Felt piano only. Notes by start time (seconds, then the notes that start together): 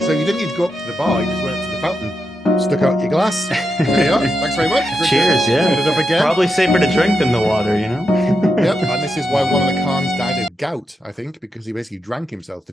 Already playing: F#1 F#2
0.00 A#3 F#4 C#5
1.05 D#2 D#3 F#3 F4 D#5
2.45 F#3 F4 D#5
2.81 F#3 F4 D#5
3.87 C#2 C#3 G#3 F4 C#5
5.28 G#3 F4 C#5
5.61 G#3 F4 C#5
6.67 D#2 D#3 F3 F#3 D#5
8.08 F#3 F4 D#5
8.44 F#3 F4 D#5
9.50 F#1 F#2 A#3 F#4 C#5